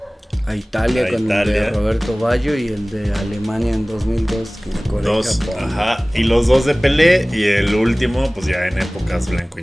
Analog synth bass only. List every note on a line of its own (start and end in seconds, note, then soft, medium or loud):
4.86 5.08 B1 loud
5.31 5.40 A1 medium
5.42 5.49 B1 soft
5.59 5.82 B1 medium
6.16 6.25 D2 medium
6.44 6.53 B1 medium
6.73 6.82 A1 loud
6.84 6.98 C#2 loud
7.01 7.10 C2 medium
7.12 7.34 B1 loud
7.57 7.66 A1 medium
7.68 7.75 B1 soft
7.86 8.09 B1 medium
8.43 8.51 D2 medium
8.71 8.80 B1 medium
8.99 9.08 A1 loud
9.10 9.24 B1 medium
9.28 9.36 A#1 loud